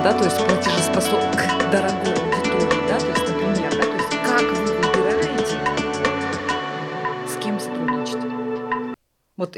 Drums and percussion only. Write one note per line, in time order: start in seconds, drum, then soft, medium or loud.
0.11 open hi-hat soft
0.11 high bongo medium
0.22 high conga medium
0.22 shaker medium
0.38 open hi-hat soft
0.38 high conga medium
0.38 shaker soft
0.49 cross-stick loud
0.49 open hi-hat medium
0.49 shaker soft
0.66 open hi-hat soft
0.66 low woodblock medium
0.77 low conga medium
0.77 shaker medium
0.93 kick loud
0.93 open hi-hat soft
0.93 high conga medium
0.93 shaker soft
1.04 open hi-hat soft
1.04 shaker soft
1.21 open hi-hat soft
1.33 kick loud
1.33 high bongo medium
1.33 high conga medium
1.33 shaker medium
1.49 open hi-hat soft
1.49 low woodblock medium
1.49 shaker soft
1.60 cross-stick medium
1.60 open hi-hat medium
1.60 shaker soft
1.76 open hi-hat soft
1.88 kick medium
1.88 high bongo medium
1.88 shaker medium
2.05 open hi-hat soft
2.05 high bongo medium
2.05 shaker soft
2.16 kick loud
2.16 open hi-hat medium
2.16 shaker soft
2.32 open hi-hat soft
2.32 high bongo medium
2.32 low woodblock medium
2.44 high conga medium
2.44 shaker medium
2.60 open hi-hat soft
2.60 high conga medium
2.60 shaker soft
2.71 cross-stick loud
2.71 open hi-hat medium
2.71 shaker soft
2.88 open hi-hat soft
2.88 low conga medium
2.99 low conga medium
2.99 shaker medium
3.15 kick loud
3.15 open hi-hat soft
3.15 high conga medium
3.15 low woodblock medium
3.15 shaker soft
3.26 open hi-hat medium
3.26 shaker soft
3.55 high conga medium
3.55 shaker medium
3.71 kick loud
3.71 open hi-hat soft
3.71 shaker soft
3.82 cross-stick loud
3.82 open hi-hat medium
3.82 shaker soft
3.99 kick medium
3.99 open hi-hat soft
3.99 low woodblock medium
4.11 high bongo medium
4.11 shaker medium
4.27 open hi-hat soft
4.27 shaker soft
4.38 open hi-hat medium
4.38 shaker soft
4.55 open hi-hat soft
4.55 high bongo medium
4.66 high conga medium
4.66 shaker medium
4.83 open hi-hat soft
4.83 high conga medium
4.83 low woodblock medium
4.83 shaker soft
4.94 cross-stick loud
4.94 open hi-hat medium
4.94 shaker soft
5.10 open hi-hat soft
5.22 low conga medium
5.22 shaker medium
5.38 kick loud
5.38 open hi-hat soft
5.38 high conga medium
5.38 shaker soft
5.49 open hi-hat medium
5.49 shaker soft
5.66 open hi-hat soft
5.66 low woodblock medium
5.77 kick loud
5.77 high bongo medium
5.77 high conga medium
5.77 shaker medium
5.93 open hi-hat soft
5.93 shaker soft
6.05 cross-stick loud
6.05 open hi-hat medium
6.05 shaker soft
6.21 open hi-hat soft
6.33 kick medium
6.33 high bongo medium
6.33 shaker medium
6.49 open hi-hat soft
6.49 high bongo medium
6.49 low woodblock medium
6.49 shaker soft
6.61 shaker soft
6.89 shaker medium
7.05 low woodblock medium
7.05 shaker soft
7.17 shaker soft
7.45 shaker medium
7.61 shaker soft
7.72 shaker soft
7.88 low woodblock medium
8.00 shaker medium
8.17 shaker soft
8.28 shaker soft
8.55 shaker medium
8.72 low woodblock medium
8.72 shaker soft
8.83 shaker soft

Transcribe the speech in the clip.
да, то есть платежеспособ... к дорогой аудитории, да, то есть, например, да, то есть как вы выбираете, с кем сотрудничать? Вот